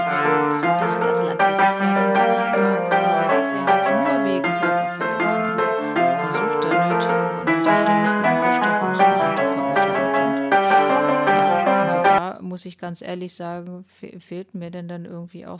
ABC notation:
X:1
M:4/4
L:1/8
Q:1/4=158
K:Bblyd
V:1 name="Grand piano"
[F,Ff] [B,AB]2 [F,Ff] [A,AB] [B,AB]2 [G,Gg] | [G,Gg]2 [B,Bd] [G,Gg]2 [B,Bd]2 [G,Gg]- | [G,Gg] [^C^ce]2 [G,Gg] [Cce] [Cce]2 [F,Ff] | [F,Ff]2 [A,Ac] [F,Ff]2 [A,Ac]2 [F,Ff]- |
[F,Ff] [B,AB]2 [F,Ff] [A,AB] [B,AB]2 [E,Ee] | [E,Ee]2 [^G,^G=B] [E,Ee]2 [G,GB]2 [=G,=Gg]- | [G,Gg] [^C^ce]2 [G,Gg] [Cce] [Cce]2 [G,Gg] | [G,Gg] [Ccd] [Ccd] [G,Gg]2 [Ccd]2 [G,Gg] |]
V:2 name="Trombone section" clef=bass
D,3 F,4 z | G, G,2 B, B, G, F,2 | E, D, ^C,2 C,3 z | F, z2 A,3 D, C, |
D,3 F,4 z | ^G, G,2 =B, B, G, ^F,2 | E, D, ^C,2 C,3 z | D, D,3 F, G, F, G, |]